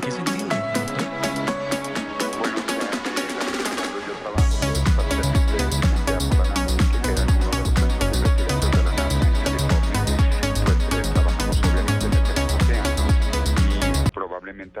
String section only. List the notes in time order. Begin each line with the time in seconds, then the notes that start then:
Already playing: F#3 B3 C#4
0.51 C#3 G#3 E4
4.38 C#3 G#3 B3 D#4 E4
6.32 F#3
8.25 C#3 G#3 E4
10.19 B3
12.12 C#3 E4
14.06 F#3